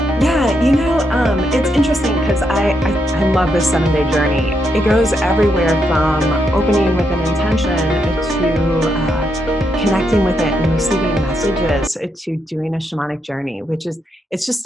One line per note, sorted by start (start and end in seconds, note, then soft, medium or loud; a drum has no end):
0.00 8.01 C2 medium
0.00 8.00 C4 medium
0.00 10.08 D#4 medium
0.00 11.87 G4 medium
0.09 0.20 D#4 medium
0.09 0.18 G5 medium
0.21 0.45 C4 medium
0.21 0.31 C6 medium
0.21 kick loud
0.35 0.44 C5 loud
0.48 0.71 D#4 medium
0.48 shaker medium
0.61 0.70 D#5 loud
0.73 0.85 C4 medium
0.73 0.83 G5 medium
0.73 kick loud
0.86 1.10 D#4 medium
0.86 0.96 C6 medium
1.00 1.09 C5 loud
1.00 shaker medium
1.13 1.24 D#4 medium
1.25 1.37 C4 medium
1.25 1.35 D#5 loud
1.25 kick loud
1.38 1.50 D4 medium
1.38 1.48 G5 medium
1.51 1.63 D#4 medium
1.51 1.61 C6 medium
1.51 shaker medium
1.64 1.76 F4 medium
1.64 1.74 C5 loud
1.77 2.01 D#4 medium
1.77 kick loud
1.91 2.00 D#5 loud
2.04 2.15 D4 medium
2.04 2.13 G5 medium
2.04 shaker medium
2.17 2.28 D#4 medium
2.17 2.26 C6 medium
2.29 2.53 C4 medium
2.29 2.39 C5 loud
2.29 kick loud
2.56 2.79 D#4 medium
2.56 2.65 D#5 loud
2.56 shaker medium
2.69 2.78 G5 medium
2.82 2.94 C4 medium
2.82 2.91 C6 medium
2.82 kick loud
2.95 3.18 D#4 medium
2.95 3.04 C5 loud
3.08 shaker medium
3.21 3.33 D#4 medium
3.21 3.30 D#5 loud
3.34 3.46 C4 medium
3.34 3.44 G5 medium
3.34 kick loud
3.47 3.59 D4 medium
3.47 3.57 C6 medium
3.60 3.72 D#4 medium
3.60 3.69 C5 loud
3.60 shaker medium
3.73 3.85 F4 medium
3.86 4.09 D#4 loud
3.86 3.96 D#5 loud
3.86 kick loud
4.00 4.09 G5 medium
4.12 4.24 D4 medium
4.12 4.22 C6 medium
4.12 shaker medium
4.25 4.37 D#4 medium
4.25 4.35 C5 medium
4.38 4.62 C4 medium
4.38 kick loud
4.52 4.61 D#5 medium
4.64 4.88 D#4 medium
4.64 4.74 G5 medium
4.64 shaker medium
4.78 4.87 C6 medium
4.91 5.02 C4 medium
4.91 5.00 C5 loud
4.91 kick loud
5.04 5.27 D#4 medium
5.17 5.26 D#5 loud
5.17 shaker medium
5.30 5.41 D#4 medium
5.30 5.39 G5 medium
5.43 5.54 C4 medium
5.43 5.52 C6 medium
5.43 kick loud
5.56 5.68 D4 medium
5.56 5.65 C5 loud
5.68 5.81 D#4 medium
5.68 shaker medium
5.82 5.94 F4 medium
5.82 5.91 D#5 loud
5.95 6.18 D#4 medium
5.95 6.04 G5 medium
5.95 kick loud
6.09 6.18 C6 medium
6.21 6.33 D4 medium
6.21 6.31 C5 loud
6.21 shaker medium
6.34 6.46 D#4 medium
6.48 6.71 C4 medium
6.48 6.57 D#5 loud
6.48 kick loud
6.61 6.70 G5 medium
6.73 6.97 D#4 medium
6.73 6.83 C6 medium
6.73 shaker medium
6.87 6.96 C5 loud
6.99 7.11 C4 medium
6.99 kick loud
7.12 7.36 D#4 medium
7.12 7.22 D#5 loud
7.26 7.39 D#6 loud
7.26 shaker medium
7.39 7.50 D#4 medium
7.39 7.48 D#6 medium
7.52 7.63 C4 medium
7.52 7.65 C6 medium
7.52 kick loud
7.64 7.76 D4 medium
7.77 7.89 D#4 medium
7.77 7.84 D#5 medium
7.77 shaker medium
7.90 8.02 F4 medium
7.90 8.03 D#5 loud
8.03 11.87 D#1 medium
8.03 11.87 A#3 medium
8.03 8.27 D#4 medium
8.03 kick loud
8.18 8.26 A#4 loud
8.30 8.41 D4 medium
8.30 8.39 A#5 medium
8.30 shaker medium
8.43 8.55 D#4 medium
8.43 8.52 D#5 loud
8.56 8.79 C4 medium
8.56 8.65 G5 medium
8.56 kick loud
8.82 9.05 D4 medium
8.82 8.91 A#4 loud
8.82 shaker medium
8.95 9.04 A#5 medium
9.08 9.20 C4 medium
9.08 9.17 D#5 loud
9.08 kick loud
9.22 9.45 D#4 medium
9.22 9.31 G5 medium
9.34 shaker medium
9.47 9.59 D#4 medium
9.47 9.57 A#4 loud
9.61 9.72 C4 medium
9.61 9.70 A#5 medium
9.61 kick loud
9.74 9.85 D4 medium
9.74 9.83 D#5 loud
9.86 9.98 D#4 medium
9.86 9.96 G5 medium
9.86 shaker medium
10.00 10.11 F4 medium
10.12 10.36 D#4 loud
10.12 11.87 F4 medium
10.12 10.22 A#4 loud
10.12 kick loud
10.26 10.35 A#5 medium
10.39 10.50 D4 medium
10.39 10.48 D#5 loud
10.39 shaker medium
10.52 10.63 D#4 medium
10.52 10.61 G5 medium
10.64 10.88 C4 medium
10.64 kick loud
10.78 10.87 A#4 loud
10.91 11.14 D4 medium
10.91 11.00 A#5 medium
10.91 shaker medium
11.04 11.13 D#5 loud
11.17 11.28 C4 loud
11.17 11.26 G5 medium
11.17 kick loud
11.30 11.53 D#4 medium
11.43 11.52 A#4 loud
11.43 shaker medium
11.56 11.68 D#4 medium
11.56 11.65 A#5 medium
11.69 11.81 C4 medium
11.69 11.78 D#5 loud
11.69 kick loud
11.82 11.87 D4 medium
11.82 11.87 G5 medium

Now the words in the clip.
yeah, you know, um, it's interesting because I, I, I love this seven day journey. It goes everywhere from opening with an intention to uh, connecting with it and receiving messages to doing a shamanic journey, which is it's just